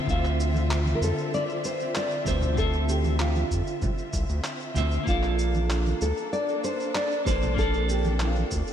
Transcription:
0.00 5.04 D3 medium
0.00 2.21 D3 medium
0.00 5.04 C4 medium
0.00 5.04 F4 medium
0.00 5.04 E5 medium
0.06 0.94 D2 loud
0.06 2.22 C4 medium
0.06 2.23 F4 medium
0.06 0.98 F4 medium
0.06 kick loud
0.06 shaker soft
0.10 2.24 E5 medium
0.25 clap soft
0.25 shaker soft
0.40 shaker medium
0.54 high conga medium
0.54 shaker soft
0.71 clap loud
0.71 shaker soft
0.86 high conga medium
0.86 shaker soft
0.95 1.02 A#4 medium
1.01 1.13 F2 medium
1.01 1.34 A4 loud
1.01 shaker medium
1.18 shaker soft
1.34 1.43 D5 loud
1.34 shaker soft
1.49 shaker soft
1.64 1.94 C5 loud
1.64 shaker medium
1.80 shaker soft
1.95 2.27 D5 loud
1.95 clap loud
1.95 shaker medium
2.11 shaker soft
2.25 3.44 D2 medium
2.25 2.52 D3 medium
2.25 2.53 C4 medium
2.25 2.54 F4 medium
2.25 2.58 C5 medium
2.25 2.55 E5 medium
2.25 kick loud
2.25 shaker medium
2.41 low conga medium
2.41 shaker soft
2.53 4.70 D3 medium
2.53 4.71 C4 medium
2.57 4.73 F4 medium
2.57 2.90 A4 loud
2.57 4.74 E5 medium
2.57 kick loud
2.57 shaker soft
2.73 shaker soft
2.89 3.20 G4 medium
2.89 shaker medium
3.04 high conga medium
3.04 shaker soft
3.20 3.79 F4 medium
3.20 clap loud
3.20 shaker soft
3.35 high conga medium
3.35 shaker soft
3.51 3.63 F2 loud
3.51 kick medium
3.51 shaker medium
3.67 shaker soft
3.82 kick loud
3.82 low conga medium
3.82 shaker soft
3.98 shaker soft
4.13 4.25 C2 medium
4.13 kick loud
4.13 shaker medium
4.29 4.40 D2 loud
4.29 shaker soft
4.44 clap loud
4.44 shaker soft
4.60 shaker soft
4.74 4.98 D2 loud
4.74 5.03 D3 medium
4.74 5.03 C4 medium
4.74 5.04 F4 medium
4.74 5.05 E5 medium
4.74 low conga medium
4.74 shaker medium
4.91 shaker soft
5.04 5.94 A#1 loud
5.04 7.21 A#3 medium
5.04 7.22 F4 medium
5.04 kick loud
5.04 shaker soft
5.08 7.55 A#3 medium
5.08 8.72 D4 medium
5.08 6.05 F4 loud
5.08 8.72 A4 medium
5.08 7.23 A4 medium
5.08 7.24 D5 medium
5.23 clap soft
5.23 shaker soft
5.39 shaker medium
5.54 high conga medium
5.54 shaker soft
5.70 clap loud
5.70 shaker soft
5.86 high conga medium
5.86 shaker soft
6.01 6.13 D2 medium
6.01 6.32 A4 medium
6.01 shaker medium
6.17 shaker soft
6.33 6.64 D5 loud
6.33 shaker soft
6.49 shaker soft
6.64 6.95 C5 loud
6.64 shaker medium
6.80 shaker soft
6.95 7.24 D5 loud
6.95 clap loud
6.95 shaker soft
7.11 shaker soft
7.25 8.44 A#1 medium
7.25 7.53 A#3 medium
7.25 7.54 F4 medium
7.25 7.54 A4 medium
7.25 7.58 C5 loud
7.25 7.55 D5 medium
7.25 kick loud
7.25 shaker medium
7.42 low conga medium
7.42 shaker soft
7.54 8.72 A#3 medium
7.54 8.72 C4 medium
7.54 8.72 F4 medium
7.54 kick loud
7.58 8.72 A4 medium
7.58 7.87 A4 loud
7.58 8.72 D5 medium
7.58 shaker soft
7.74 shaker soft
7.89 8.21 G4 medium
7.89 shaker medium
8.05 high conga medium
8.05 shaker soft
8.20 8.72 F4 medium
8.20 clap loud
8.20 shaker soft
8.36 high conga medium
8.36 shaker soft
8.51 8.63 D2 medium
8.51 kick medium
8.51 shaker medium
8.67 shaker soft

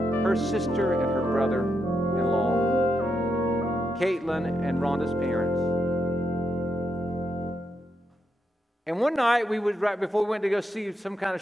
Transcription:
0.00 3.90 F1 soft
0.00 0.40 A3 medium
0.00 0.67 F4 soft
0.00 0.70 C5 soft
0.00 0.11 E5 soft
0.12 0.24 D5 soft
0.39 0.68 D4 medium
0.39 1.25 D5 soft
0.67 1.24 C4 medium
0.67 0.98 F4 soft
0.67 1.26 A4 soft
0.97 1.27 E4 soft
1.23 1.55 A3 medium
1.23 1.63 F4 soft
1.23 1.61 C5 soft
1.23 1.62 D5 soft
1.53 1.82 G3 medium
1.82 2.40 F3 medium
1.82 2.15 F4 soft
1.82 2.44 C#5 soft
1.82 3.03 F5 soft
2.13 2.42 G4 soft
2.42 2.71 A#3 medium
2.42 3.03 G4 soft
2.42 3.03 C5 soft
2.71 2.85 C4 medium
3.01 3.92 A#3 medium
3.01 3.62 F4 soft
3.01 3.65 A#4 soft
3.01 3.30 C#5 soft
3.31 3.64 C#5 soft
3.63 3.93 F4 soft
3.63 3.94 C#5 soft
3.63 3.94 F5 soft
4.25 7.49 F1 soft
4.25 7.49 F3 medium
4.25 7.49 A4 soft
4.25 7.49 C5 soft
4.25 7.49 F5 soft

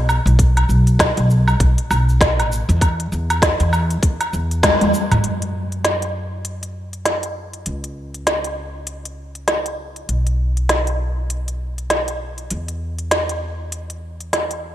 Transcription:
0.00 0.18 B1 medium
0.09 low woodblock medium
0.09 shaker medium
0.26 0.64 B1 loud
0.26 closed hi-hat soft
0.26 shaker soft
0.39 kick loud
0.39 closed hi-hat medium
0.39 shaker soft
0.57 closed hi-hat soft
0.57 low woodblock medium
0.69 1.11 B1 medium
0.69 shaker medium
0.87 closed hi-hat soft
0.87 shaker soft
0.99 kick medium
0.99 snare loud
0.99 closed hi-hat medium
0.99 low woodblock medium
0.99 shaker soft
1.17 1.56 B1 loud
1.17 closed hi-hat soft
1.17 shaker soft
1.30 shaker medium
1.48 low woodblock medium
1.48 shaker soft
1.60 1.74 B1 loud
1.60 kick medium
1.60 closed hi-hat medium
1.60 shaker soft
1.78 closed hi-hat soft
1.91 2.39 B1 medium
1.91 low woodblock medium
1.91 shaker medium
2.09 shaker soft
2.21 kick loud
2.21 snare loud
2.21 closed hi-hat medium
2.21 shaker soft
2.39 2.61 A1 medium
2.39 closed hi-hat soft
2.39 low woodblock medium
2.39 shaker soft
2.52 shaker medium
2.69 3.07 E2 loud
2.69 closed hi-hat soft
2.69 shaker soft
2.81 kick loud
2.81 closed hi-hat medium
2.81 low woodblock medium
2.81 shaker soft
3.00 closed hi-hat soft
3.12 3.54 E2 medium
3.12 shaker medium
3.30 closed hi-hat soft
3.30 low woodblock medium
3.30 shaker soft
3.42 kick loud
3.42 snare loud
3.42 closed hi-hat medium
3.42 shaker soft
3.60 3.98 E2 loud
3.60 closed hi-hat soft
3.60 shaker soft
3.73 low woodblock medium
3.73 shaker medium
3.90 closed hi-hat soft
3.90 shaker soft
4.03 4.17 E2 medium
4.03 kick loud
4.03 closed hi-hat medium
4.03 shaker soft
4.21 closed hi-hat soft
4.21 low woodblock medium
4.21 shaker soft
4.33 4.75 E2 medium
4.33 shaker medium
4.51 closed hi-hat soft
4.51 shaker soft
4.63 kick loud
4.63 snare loud
4.63 closed hi-hat medium
4.63 high tom medium
4.63 low woodblock medium
4.63 shaker soft
4.81 4.91 E2 medium
4.81 closed hi-hat soft
4.81 high tom medium
4.81 shaker soft
4.94 shaker medium
5.11 5.21 E2 loud
5.11 closed hi-hat soft
5.11 mid tom medium
5.11 low woodblock medium
5.11 shaker soft
5.24 7.64 F#2 medium
5.24 closed hi-hat medium
5.42 closed hi-hat soft
5.72 closed hi-hat soft
5.85 snare medium
5.85 closed hi-hat medium
6.02 closed hi-hat soft
6.45 closed hi-hat medium
6.63 closed hi-hat soft
6.93 closed hi-hat soft
7.05 snare medium
7.05 closed hi-hat medium
7.23 closed hi-hat soft
7.53 closed hi-hat soft
7.66 10.06 C#2 medium
7.66 closed hi-hat medium
7.84 closed hi-hat soft
8.14 closed hi-hat soft
8.27 snare medium
8.27 closed hi-hat medium
8.44 closed hi-hat soft
8.87 closed hi-hat medium
9.05 closed hi-hat soft
9.35 closed hi-hat soft
9.48 snare medium
9.48 closed hi-hat medium
9.66 closed hi-hat soft
9.96 closed hi-hat soft
10.09 12.49 B1 medium
10.09 closed hi-hat medium
10.27 closed hi-hat soft
10.57 closed hi-hat soft
10.69 snare medium
10.69 closed hi-hat medium
10.87 closed hi-hat soft
11.30 closed hi-hat medium
11.48 closed hi-hat soft
11.78 closed hi-hat soft
11.90 snare medium
11.90 closed hi-hat medium
12.08 closed hi-hat soft
12.38 closed hi-hat soft
12.50 14.74 E2 medium
12.50 closed hi-hat medium
12.68 closed hi-hat soft
12.98 closed hi-hat soft
13.11 snare medium
13.11 closed hi-hat medium
13.29 closed hi-hat soft
13.72 closed hi-hat medium
13.90 closed hi-hat soft
14.20 closed hi-hat soft
14.33 snare medium
14.33 closed hi-hat medium
14.51 closed hi-hat soft

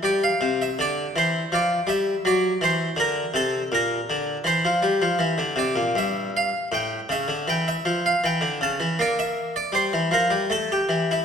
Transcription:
0.03 0.30 G3 medium
0.03 0.23 D5 medium
0.24 0.60 F5 medium
0.41 0.68 C3 medium
0.62 0.79 E5 medium
0.79 1.05 D3 medium
0.79 1.17 D5 medium
1.16 1.42 E3 medium
1.16 1.53 C5 medium
1.52 1.78 F3 medium
1.52 1.84 D5 medium
1.87 2.14 G3 medium
1.87 2.25 E5 medium
2.25 2.52 F#3 medium
2.25 2.58 D5 medium
2.61 2.88 E3 medium
2.61 2.95 C5 medium
2.96 3.24 D3 medium
2.96 3.31 A#4 medium
3.34 3.61 C3 medium
3.34 3.67 A4 medium
3.72 3.99 A#2 medium
3.72 4.48 A#4 medium
4.10 4.36 D3 medium
4.44 4.63 E3 medium
4.44 5.42 C5 medium
4.65 4.83 F3 medium
4.83 5.01 G3 medium
5.02 5.20 F3 medium
5.19 5.38 E3 medium
5.38 5.57 D3 medium
5.56 5.75 C3 medium
5.56 5.90 D5 medium
5.76 5.94 A#2 medium
5.95 6.50 G2 medium
5.95 6.29 E5 medium
6.37 6.67 F5 medium
6.72 6.99 A2 medium
6.72 7.10 G5 medium
7.09 7.27 C#3 medium
7.09 7.48 E5 loud
7.28 7.46 D3 medium
7.48 7.75 E3 medium
7.48 7.67 G5 loud
7.68 8.00 E5 medium
7.85 8.13 F3 medium
8.06 8.24 F5 medium
8.24 8.42 E3 medium
8.24 8.57 G5 medium
8.41 8.60 D3 medium
8.61 8.79 C#3 medium
8.61 9.00 A5 loud
8.80 8.98 E3 medium
8.99 9.53 A#3 medium
8.99 9.19 D5 medium
9.19 9.56 E5 loud
9.56 9.75 D5 medium
9.72 9.91 G3 medium
9.72 10.13 C5 medium
9.93 10.12 E3 medium
10.11 10.30 F3 medium
10.11 10.46 A#4 medium
10.30 10.50 G3 medium
10.50 10.79 A3 medium
10.50 10.71 A4 medium
10.72 11.11 G4 medium
10.89 11.18 E3 medium
11.11 11.25 E4 medium

